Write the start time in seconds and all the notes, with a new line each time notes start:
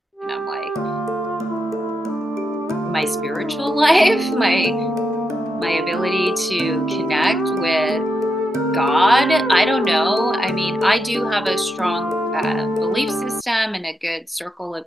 0.15 G4
0.76 D3 A3 F4
1.08 A4
1.40 A3
1.44 E4
1.72 A4
1.77 E4
2.05 A3 D4
2.37 G4
2.70 D3 A3 F4
3.03 A4
3.35 D4
3.67 A4
4.00 A3 C4
4.32 A4
4.64 D3 A#3 A4
4.97 A4
5.30 A3 D4
5.62 F4 A4
5.93 A3 G4
6.27 A4
6.59 D3 C4 E4
6.91 G4
7.24 C4 G4
7.57 G4
7.89 A3 A4
8.22 A4
8.54 D3 C4 A#4
8.87 G4
9.19 C4 C5
9.51 G4 A4
9.84 A3 G4
10.17 A4
10.42 A#4
10.48 D3 A3 A4
10.81 A4
11.14 D4 G4
11.46 G4 A4
11.78 A3 F4
12.11 A4
12.42 D3 A3 A4
12.76 A4
13.08 D4 G4